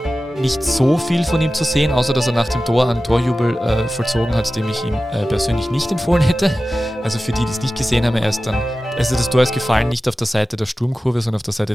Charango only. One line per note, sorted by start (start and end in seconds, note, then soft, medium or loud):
0.04 0.34 A4 medium
0.04 0.35 D5 medium
0.04 0.35 F5 medium
0.36 0.51 A4 soft
0.36 0.51 D5 soft
0.36 0.50 F5 medium
0.51 0.66 D5 soft
0.51 0.66 F5 soft
0.66 0.95 A4 medium
0.66 0.96 D5 medium
0.66 0.96 F5 medium
0.97 1.12 A4 medium
0.97 1.12 D5 medium
0.97 1.10 F5 medium
1.12 1.27 D5 soft
1.12 1.27 F5 soft
1.28 1.57 E4 medium
1.28 1.57 A4 medium
1.28 1.57 C5 medium
1.28 1.56 E5 medium
1.28 1.58 A5 medium
1.57 1.73 E4 soft
1.57 1.73 A4 medium
1.57 1.72 E5 medium
1.57 1.72 A5 medium
1.73 1.87 E4 soft
1.73 1.88 A4 soft
1.73 1.88 A5 soft
1.88 2.18 E4 medium
1.88 2.18 A4 medium
1.88 2.17 E5 soft
1.88 2.19 A5 medium
2.18 2.33 E4 medium
2.18 2.34 A4 medium
2.18 2.33 E5 soft
2.18 2.32 A5 medium
2.34 2.49 E4 soft
2.34 2.48 A4 soft
2.34 2.48 A5 soft
2.49 2.78 A4 medium
2.49 2.78 C5 medium
2.49 2.79 F5 medium
2.79 2.94 A4 medium
2.79 2.94 C5 soft
2.79 2.93 F5 medium
2.95 3.09 C5 soft
2.95 3.09 F5 soft
3.09 3.38 A4 soft
3.09 3.39 C5 medium
3.09 3.40 F5 medium
3.39 3.54 A4 medium
3.39 3.54 C5 medium
3.39 3.54 F5 medium
3.55 3.69 C5 soft
3.55 3.69 F5 soft
3.69 3.99 E4 medium
3.69 4.00 G4 medium
3.69 4.00 C5 medium
3.69 3.98 E5 medium
3.69 4.00 G5 medium
4.00 4.15 E4 medium
4.00 4.15 C5 medium
4.00 4.15 E5 soft
4.00 4.15 G5 medium
4.16 4.30 E4 soft
4.16 4.30 C5 soft
4.16 4.30 G5 soft
4.31 4.60 E4 medium
4.31 4.60 C5 medium
4.31 4.59 E5 soft
4.31 4.61 G5 medium
4.60 4.76 E4 medium
4.60 4.76 C5 medium
4.60 4.75 E5 medium
4.60 4.75 G5 medium
4.76 4.92 E4 soft
4.76 4.91 C5 soft
4.76 4.91 G5 medium
4.92 5.19 A4 medium
4.92 5.20 D5 medium
4.92 5.21 F5 medium
5.21 5.36 A4 soft
5.21 5.36 D5 medium
5.21 5.36 F5 medium
5.37 5.52 D5 soft
5.37 5.51 F5 soft
5.52 5.79 A4 soft
5.52 5.80 D5 soft
5.52 5.81 F5 medium
5.80 5.96 A4 medium
5.80 5.96 D5 medium
5.80 5.95 F5 medium
5.96 6.12 D5 soft
5.96 6.11 F5 soft
6.12 6.41 E4 medium
6.12 6.41 A4 medium
6.12 6.42 C5 medium
6.12 6.40 E5 medium
6.12 6.42 A5 medium
6.42 6.57 E4 medium
6.42 6.56 A4 medium
6.42 6.57 E5 soft
6.42 6.56 A5 medium
6.57 6.71 E4 soft
6.57 6.71 A4 soft
6.57 6.72 A5 soft
6.72 7.01 E4 medium
6.72 7.01 A4 medium
6.72 7.00 E5 medium
6.72 7.02 A5 medium
7.02 7.17 E4 medium
7.02 7.17 A4 medium
7.02 7.17 E5 medium
7.02 7.15 A5 medium
7.17 7.31 E4 soft
7.17 7.31 A4 soft
7.17 7.32 A5 soft
7.32 7.62 E4 medium
7.32 7.62 A4 medium
7.32 7.63 C5 medium
7.32 7.62 E5 medium
7.32 7.63 A5 medium
7.63 7.77 E4 medium
7.63 7.77 A4 soft
7.63 7.78 E5 soft
7.63 7.76 A5 soft
7.77 7.91 E4 soft
7.77 7.91 A4 soft
7.77 7.92 A5 soft
7.91 8.22 E4 medium
7.91 8.22 A4 medium
7.91 8.21 E5 medium
7.91 8.23 A5 medium
8.22 8.37 E4 medium
8.22 8.36 A4 medium
8.22 8.38 E5 medium
8.22 8.36 A5 medium
8.37 8.51 E4 soft
8.37 8.52 A4 soft
8.37 8.52 A5 medium
8.51 8.82 E4 medium
8.51 8.83 G4 medium
8.51 8.83 C5 medium
8.51 8.81 E5 medium
8.51 8.83 G5 medium
8.82 8.97 E4 soft
8.82 8.97 C5 soft
8.82 8.98 E5 soft
8.82 8.96 G5 medium
8.98 9.12 E4 soft
8.98 9.12 C5 soft
8.98 9.13 G5 soft
9.12 9.44 E4 medium
9.12 9.44 C5 medium
9.12 9.43 E5 soft
9.12 9.44 G5 medium
9.44 9.60 E4 medium
9.44 9.60 C5 medium
9.44 9.59 E5 medium
9.44 9.59 G5 medium
9.60 9.73 E4 soft
9.60 9.73 C5 soft
9.60 9.75 G5 soft
9.73 9.92 A4 medium
9.73 9.92 D5 medium
9.73 9.92 F5 medium